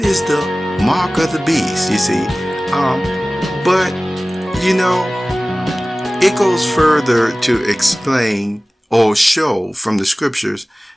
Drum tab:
HH |xxxxxx|xxxxxx|xxxxxx|xxxxxx|
SD |---o--|---o--|---o--|---o--|
BD |o-o---|o-o---|o-o---|o-o---|